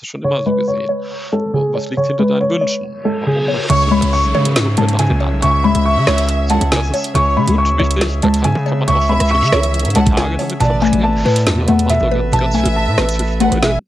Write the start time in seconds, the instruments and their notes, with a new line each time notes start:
0.24 synth pluck C#3, grand piano C#5
0.46 synth pluck G#3, grand piano B4
0.68 grand piano C#5
0.89 synth pluck C#5
1.32 synth pluck G#3, grand piano A4
1.54 synth pluck C#3, grand piano G#4
1.75 synth pluck C#5
1.97 synth pluck C#3, grand piano C#5
2.19 synth pluck G#3, grand piano B4
2.40 grand piano C#5
2.61 synth pluck C#5
2.83 reverse cymbal
3.05 synth pluck G#3, grand piano A4
3.27 synth pluck C#3, grand piano G#4
3.48 synth pluck C#5
3.70 808-style bass C#2, pipe organ C#3 C#4 G#4 E5, synth pluck C#3, violin section C#5, grand piano C#6, closed hi-hat, downlifter
3.91 synth pluck G#3, grand piano B5
4.02 808-style bass C#2, closed hi-hat
4.13 grand piano C#6
4.24 808-style bass B1
4.34 808-style bass C#3, synth pluck C#5
4.45 closed hi-hat
4.56 808-style bass G#2, snare, closed hi-hat
4.77 808-style bass G#2, synth pluck G#3, grand piano A5, closed hi-hat
4.89 closed hi-hat
4.99 synth pluck C#3, grand piano G#5, closed hi-hat
5.10 808-style bass C#2
5.20 synth pluck C#5
5.32 808-style bass B1
5.42 808-style bass C#2, synth pluck C#3, violin section E5, grand piano C#6, closed hi-hat
5.64 808-style bass D2, synth pluck G#3, grand piano B5
5.75 808-style bass C#2, closed hi-hat
5.85 grand piano C#6
5.96 808-style bass C#3
6.07 808-style bass C#2, synth pluck C#5, cross-stick, snare
6.18 closed hi-hat
6.29 closed hi-hat
6.50 synth pluck G#3, violin section F#5, grand piano A5, closed hi-hat
6.61 808-style bass C#2, closed hi-hat
6.72 synth pluck C#3, grand piano G#5, violin section G#5, snare
6.93 synth pluck C#5, violin section E5, closed hi-hat
7.04 closed hi-hat
7.14 808-style bass C#2, synth pluck C#3, violin section C#5, grand piano C#6, closed hi-hat
7.37 808-style bass C#3, synth pluck G#3, grand piano B5
7.47 808-style bass C#2, closed hi-hat
7.58 grand piano C#6
7.69 808-style bass D2
7.79 808-style bass C#2, synth pluck C#5
7.91 closed hi-hat
8.01 snare, closed hi-hat
8.22 808-style bass C#2, synth pluck G#3, grand piano A5, closed hi-hat
8.34 closed hi-hat
8.44 808-style bass G#2, synth pluck C#3, grand piano G#5, closed hi-hat
8.55 808-style bass C#3
8.66 synth pluck C#5
8.88 808-style bass C#2, synth pluck C#3, violin section E5, grand piano C#6, closed hi-hat
9.09 synth pluck G#3, grand piano B5
9.20 808-style bass C#2, cross-stick, closed hi-hat
9.31 grand piano C#6
9.42 808-style bass C#3
9.52 808-style bass C#2, synth pluck C#5, cross-stick, snare
9.63 closed hi-hat
9.74 closed hi-hat
9.79 closed hi-hat
9.85 808-style bass G#2, closed hi-hat
9.90 closed hi-hat
9.95 808-style bass C#2, synth pluck G#3, violin section F#5, grand piano A5, closed hi-hat
10.06 kick, closed hi-hat
10.17 synth pluck C#3, grand piano G#5, snare
10.39 synth pluck C#5, open hi-hat
10.50 closed hi-hat
10.60 808-style bass A1, synth pluck B2, pipe organ A3 A4 B4, violin section D5, grand piano A5, closed hi-hat
10.82 synth pluck A3, grand piano G#5
10.93 808-style bass A1, closed hi-hat
11.04 grand piano A5
11.14 808-style bass G#1
11.25 808-style bass A2, synth pluck B4
11.36 closed hi-hat
11.47 808-style bass E2, snare, closed hi-hat
11.68 808-style bass E2, synth pluck A3, grand piano F#5, closed hi-hat
11.79 closed hi-hat
11.89 synth pluck B2, grand piano E5, closed hi-hat
12.01 808-style bass A1
12.11 synth pluck B4
12.22 808-style bass G#1
12.32 808-style bass A1, synth pluck B2, violin section E5, grand piano A5, closed hi-hat
12.54 808-style bass B1, synth pluck A3, grand piano G#5
12.65 808-style bass A1, closed hi-hat
12.76 grand piano A5
12.87 808-style bass A2
12.98 808-style bass A1, synth pluck B4, cross-stick, snare
13.09 closed hi-hat
13.19 closed hi-hat
13.40 synth pluck A3, grand piano F#5, violin section F#5, closed hi-hat
13.52 808-style bass A1, closed hi-hat
13.62 synth pluck B2, grand piano E5, violin section G#5, snare